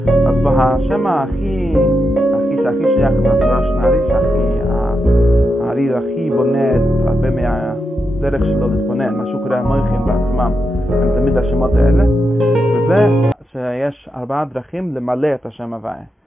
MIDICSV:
0, 0, Header, 1, 5, 480
1, 0, Start_track
1, 0, Key_signature, -5, "minor"
1, 0, Tempo, 833333
1, 30, Time_signature, 4, 2, 24, 8
1, 7673, End_track
2, 0, Start_track
2, 0, Title_t, "Felt piano"
2, 0, Program_c, 0, 0
2, 43, Note_on_c, 0, 73, 89
2, 260, Note_off_c, 0, 73, 0
2, 277, Note_on_c, 0, 72, 73
2, 520, Note_off_c, 0, 72, 0
2, 521, Note_on_c, 0, 70, 77
2, 1008, Note_on_c, 0, 72, 82
2, 1010, Note_off_c, 0, 70, 0
2, 1245, Note_on_c, 0, 73, 82
2, 1246, Note_off_c, 0, 72, 0
2, 1485, Note_off_c, 0, 73, 0
2, 1485, Note_on_c, 0, 70, 77
2, 1633, Note_on_c, 0, 72, 89
2, 1634, Note_off_c, 0, 70, 0
2, 1851, Note_off_c, 0, 72, 0
2, 1871, Note_on_c, 0, 73, 79
2, 1948, Note_off_c, 0, 73, 0
2, 1965, Note_on_c, 0, 75, 106
2, 2181, Note_off_c, 0, 75, 0
2, 2208, Note_on_c, 0, 72, 86
2, 2356, Note_off_c, 0, 72, 0
2, 2360, Note_on_c, 0, 73, 80
2, 3616, Note_off_c, 0, 73, 0
2, 7673, End_track
3, 0, Start_track
3, 0, Title_t, "Nylon-string guitar"
3, 0, Program_c, 1, 24
3, 7143, Note_on_c, 1, 72, 72
3, 7148, Note_on_c, 1, 68, 63
3, 7226, Note_off_c, 1, 72, 0
3, 7228, Note_on_c, 1, 70, 75
3, 7229, Note_off_c, 1, 68, 0
3, 7457, Note_off_c, 1, 70, 0
3, 7469, Note_on_c, 1, 68, 85
3, 7472, Note_on_c, 1, 65, 72
3, 7612, Note_off_c, 1, 65, 0
3, 7614, Note_off_c, 1, 68, 0
3, 7619, Note_on_c, 1, 61, 60
3, 7620, Note_on_c, 1, 65, 71
3, 7673, Note_off_c, 1, 61, 0
3, 7673, Note_off_c, 1, 65, 0
3, 7673, End_track
4, 0, Start_track
4, 0, Title_t, "Tine electric piano"
4, 0, Program_c, 2, 4
4, 0, Control_c, 2, 64, 127
4, 25, Note_on_c, 2, 51, 65
4, 32, Note_on_c, 2, 58, 66
4, 32, Note_on_c, 2, 65, 67
4, 37, Control_c, 2, 64, 0
4, 39, Note_on_c, 2, 66, 62
4, 44, Note_on_c, 2, 72, 61
4, 84, Note_off_c, 2, 72, 0
4, 84, Note_on_c, 2, 61, 73
4, 140, Control_c, 2, 64, 127
4, 889, Note_off_c, 2, 51, 0
4, 892, Note_off_c, 2, 58, 0
4, 892, Note_off_c, 2, 65, 0
4, 896, Note_off_c, 2, 66, 0
4, 918, Note_off_c, 2, 61, 0
4, 982, Note_on_c, 2, 56, 75
4, 991, Note_on_c, 2, 63, 67
4, 995, Note_on_c, 2, 66, 62
4, 996, Control_c, 2, 64, 0
4, 1000, Note_on_c, 2, 70, 65
4, 1005, Note_on_c, 2, 61, 83
4, 1109, Control_c, 2, 64, 127
4, 1636, Note_off_c, 2, 56, 0
4, 1640, Note_off_c, 2, 63, 0
4, 1642, Note_off_c, 2, 66, 0
4, 1645, Note_off_c, 2, 70, 0
4, 1647, Note_off_c, 2, 61, 0
4, 1706, Note_on_c, 2, 56, 70
4, 1712, Note_on_c, 2, 63, 60
4, 1717, Note_on_c, 2, 66, 70
4, 1722, Note_on_c, 2, 70, 69
4, 1725, Note_on_c, 2, 73, 82
4, 1924, Note_off_c, 2, 56, 0
4, 1927, Note_off_c, 2, 63, 0
4, 1930, Note_off_c, 2, 66, 0
4, 1932, Note_off_c, 2, 70, 0
4, 1934, Note_off_c, 2, 73, 0
4, 1945, Note_on_c, 2, 53, 67
4, 1949, Note_on_c, 2, 60, 64
4, 1956, Note_on_c, 2, 66, 65
4, 1957, Control_c, 2, 64, 0
4, 1959, Note_on_c, 2, 69, 69
4, 1966, Note_on_c, 2, 75, 80
4, 2059, Control_c, 2, 64, 127
4, 2416, Note_off_c, 2, 53, 0
4, 2422, Note_on_c, 2, 53, 82
4, 2425, Note_on_c, 2, 65, 76
4, 2427, Note_off_c, 2, 69, 0
4, 2430, Note_off_c, 2, 60, 0
4, 2432, Note_on_c, 2, 68, 74
4, 2433, Note_off_c, 2, 66, 0
4, 2434, Note_on_c, 2, 69, 75
4, 2437, Note_off_c, 2, 75, 0
4, 2437, Control_c, 2, 64, 0
4, 2438, Note_on_c, 2, 73, 71
4, 2444, Note_on_c, 2, 75, 93
4, 2540, Control_c, 2, 64, 127
4, 2859, Note_off_c, 2, 53, 0
4, 2861, Note_off_c, 2, 65, 0
4, 2864, Note_off_c, 2, 68, 0
4, 2865, Note_off_c, 2, 69, 0
4, 2867, Note_off_c, 2, 73, 0
4, 2870, Note_off_c, 2, 75, 0
4, 2903, Note_on_c, 2, 58, 91
4, 2909, Note_on_c, 2, 65, 74
4, 2913, Note_on_c, 2, 68, 84
4, 2917, Control_c, 2, 64, 0
4, 2919, Note_on_c, 2, 70, 81
4, 2922, Note_on_c, 2, 73, 95
4, 3004, Control_c, 2, 64, 127
4, 3556, Note_off_c, 2, 58, 0
4, 3559, Note_off_c, 2, 65, 0
4, 3561, Note_off_c, 2, 68, 0
4, 3564, Note_off_c, 2, 70, 0
4, 3566, Note_off_c, 2, 73, 0
4, 3622, Note_on_c, 2, 58, 90
4, 3625, Note_on_c, 2, 65, 80
4, 3632, Note_on_c, 2, 68, 83
4, 3636, Note_on_c, 2, 72, 76
4, 3639, Note_on_c, 2, 73, 91
4, 3843, Note_off_c, 2, 58, 0
4, 3844, Note_off_c, 2, 65, 0
4, 3847, Note_off_c, 2, 68, 0
4, 3849, Note_off_c, 2, 72, 0
4, 3851, Note_off_c, 2, 73, 0
4, 3859, Note_on_c, 2, 51, 81
4, 3866, Note_on_c, 2, 63, 77
4, 3869, Note_on_c, 2, 65, 84
4, 3874, Note_on_c, 2, 66, 77
4, 3877, Control_c, 2, 64, 0
4, 3879, Note_on_c, 2, 73, 87
4, 3973, Control_c, 2, 64, 127
4, 4726, Note_off_c, 2, 51, 0
4, 4729, Note_off_c, 2, 63, 0
4, 4731, Note_off_c, 2, 65, 0
4, 4733, Note_off_c, 2, 66, 0
4, 4736, Note_off_c, 2, 73, 0
4, 4826, Note_on_c, 2, 56, 88
4, 4831, Note_on_c, 2, 63, 77
4, 4836, Note_on_c, 2, 66, 83
4, 4838, Control_c, 2, 64, 0
4, 4842, Note_on_c, 2, 70, 81
4, 4847, Note_on_c, 2, 73, 96
4, 4952, Control_c, 2, 64, 127
4, 5076, Note_off_c, 2, 70, 0
4, 5078, Note_off_c, 2, 73, 0
4, 5230, Note_on_c, 2, 87, 60
4, 5232, Note_on_c, 2, 78, 51
4, 5455, Note_off_c, 2, 78, 0
4, 5455, Note_off_c, 2, 87, 0
4, 5473, Note_on_c, 2, 85, 63
4, 5476, Note_on_c, 2, 77, 52
4, 5478, Note_off_c, 2, 56, 0
4, 5480, Note_off_c, 2, 63, 0
4, 5482, Note_off_c, 2, 66, 0
4, 5551, Note_off_c, 2, 85, 0
4, 5553, Note_off_c, 2, 77, 0
4, 5559, Note_on_c, 2, 73, 61
4, 5560, Note_on_c, 2, 82, 72
4, 5699, Note_off_c, 2, 73, 0
4, 5700, Note_off_c, 2, 82, 0
4, 5709, Note_on_c, 2, 78, 58
4, 5713, Note_on_c, 2, 70, 55
4, 5786, Note_on_c, 2, 53, 86
4, 5792, Note_on_c, 2, 60, 79
4, 5797, Note_on_c, 2, 66, 71
4, 5798, Control_c, 2, 64, 0
4, 5801, Note_on_c, 2, 69, 82
4, 5806, Note_on_c, 2, 75, 101
4, 5885, Control_c, 2, 64, 127
4, 5933, Note_off_c, 2, 78, 0
4, 5936, Note_off_c, 2, 70, 0
4, 6260, Note_off_c, 2, 53, 0
4, 6267, Note_on_c, 2, 53, 103
4, 6271, Note_off_c, 2, 60, 0
4, 6272, Note_on_c, 2, 65, 80
4, 6274, Note_off_c, 2, 66, 0
4, 6275, Note_off_c, 2, 69, 0
4, 6276, Note_on_c, 2, 68, 90
4, 6277, Control_c, 2, 64, 0
4, 6278, Note_off_c, 2, 75, 0
4, 6283, Note_on_c, 2, 69, 90
4, 6285, Note_on_c, 2, 73, 83
4, 6290, Note_on_c, 2, 75, 107
4, 6382, Control_c, 2, 64, 127
4, 6702, Note_off_c, 2, 53, 0
4, 6704, Note_off_c, 2, 65, 0
4, 6706, Note_off_c, 2, 68, 0
4, 6709, Note_off_c, 2, 69, 0
4, 6711, Note_off_c, 2, 73, 0
4, 6713, Note_off_c, 2, 75, 0
4, 6749, Note_on_c, 2, 46, 95
4, 6755, Note_on_c, 2, 53, 83
4, 6757, Control_c, 2, 64, 0
4, 6758, Note_on_c, 2, 60, 62
4, 6764, Note_on_c, 2, 68, 87
4, 6770, Note_on_c, 2, 72, 99
4, 6796, Note_on_c, 2, 61, 82
4, 6801, Note_off_c, 2, 60, 0
4, 6853, Control_c, 2, 64, 127
4, 7399, Note_off_c, 2, 46, 0
4, 7402, Note_off_c, 2, 53, 0
4, 7406, Note_off_c, 2, 68, 0
4, 7409, Note_off_c, 2, 72, 0
4, 7422, Note_off_c, 2, 61, 0
4, 7465, Note_on_c, 2, 46, 83
4, 7473, Note_on_c, 2, 53, 76
4, 7476, Note_on_c, 2, 61, 82
4, 7482, Note_on_c, 2, 68, 77
4, 7485, Note_on_c, 2, 72, 96
4, 7673, Note_off_c, 2, 46, 0
4, 7673, Note_off_c, 2, 53, 0
4, 7673, Note_off_c, 2, 61, 0
4, 7673, Note_off_c, 2, 68, 0
4, 7673, Note_off_c, 2, 72, 0
4, 7673, End_track
5, 0, Start_track
5, 0, Title_t, "Sub bass"
5, 0, Program_c, 3, 38
5, 28, Note_on_c, 3, 27, 101
5, 370, Note_off_c, 3, 27, 0
5, 426, Note_on_c, 3, 29, 100
5, 500, Note_off_c, 3, 29, 0
5, 752, Note_on_c, 3, 30, 83
5, 960, Note_off_c, 3, 30, 0
5, 992, Note_on_c, 3, 32, 95
5, 1199, Note_off_c, 3, 32, 0
5, 1710, Note_on_c, 3, 27, 89
5, 1918, Note_off_c, 3, 27, 0
5, 1947, Note_on_c, 3, 29, 107
5, 2289, Note_off_c, 3, 29, 0
5, 2345, Note_on_c, 3, 30, 98
5, 2420, Note_off_c, 3, 30, 0
5, 2429, Note_on_c, 3, 29, 107
5, 2638, Note_off_c, 3, 29, 0
5, 2669, Note_on_c, 3, 29, 90
5, 2878, Note_off_c, 3, 29, 0
5, 2908, Note_on_c, 3, 34, 96
5, 3117, Note_off_c, 3, 34, 0
5, 3870, Note_on_c, 3, 27, 96
5, 4211, Note_off_c, 3, 27, 0
5, 4264, Note_on_c, 3, 29, 93
5, 4339, Note_off_c, 3, 29, 0
5, 4590, Note_on_c, 3, 30, 89
5, 4799, Note_off_c, 3, 30, 0
5, 4833, Note_on_c, 3, 32, 95
5, 5040, Note_off_c, 3, 32, 0
5, 5553, Note_on_c, 3, 27, 86
5, 5760, Note_off_c, 3, 27, 0
5, 5788, Note_on_c, 3, 29, 114
5, 6130, Note_off_c, 3, 29, 0
5, 6185, Note_on_c, 3, 30, 92
5, 6260, Note_off_c, 3, 30, 0
5, 6270, Note_on_c, 3, 29, 113
5, 6478, Note_off_c, 3, 29, 0
5, 6509, Note_on_c, 3, 29, 93
5, 6718, Note_off_c, 3, 29, 0
5, 6747, Note_on_c, 3, 34, 92
5, 6957, Note_off_c, 3, 34, 0
5, 7673, End_track
0, 0, End_of_file